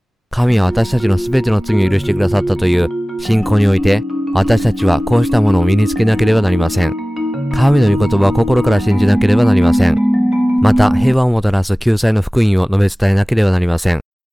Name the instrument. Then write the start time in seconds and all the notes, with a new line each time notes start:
marimba
0.48 F#3
0.65 A#3 F4
0.82 A#3
0.99 A#3 F4
1.17 F4
1.34 A#3 F4
1.51 A#3
1.68 A#3 F4
1.86 C#3
2.04 A#3 F4
2.21 F4
2.38 A#3 F4
2.56 A#3
2.74 A#3 F4
2.91 F4
3.09 A#3 F4
3.25 F#3
3.43 C#4 D#4
3.59 C#4
3.77 C#4 D#4
3.93 D#4
4.10 C#4 D#4
4.27 C#4
4.44 C#4 D#4
4.60 F#3
4.79 C#4 D#4
4.95 D#4
5.13 C#4 D#4
5.29 C#4
5.46 C#4 D#4
5.62 D#4
5.79 C#4 D#4
5.96 F#3
6.12 A#3 D#4
6.29 A#3
6.47 A#3 D#4
6.65 D#4
6.81 A#3 D#4
6.99 A#3
7.17 A#3 D#4
7.34 C#3
7.51 A#3 D#4
7.69 D#4
7.86 A#3 D#4
8.04 A#3
8.21 A#3 D#4
8.39 D#4
8.57 A#3 D#4
8.75 F#3
8.91 G#3 B3
9.09 G#3
9.28 G#3 B3
9.44 B3
9.61 G#3 B3
9.79 G#3
9.97 G#3 B3
10.14 F#3
10.32 G#3 B3
10.50 B3
10.68 G#3 B3
10.85 G#3
11.03 G#3 B3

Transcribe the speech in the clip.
神は私たちのすべての罪を許してくださったという信仰において、私たちはこうしたものを身につけなければなりません。神の御言葉を心から信じなければなりません。また、平和をもたらす救済の福音を述べ伝えなければなりません。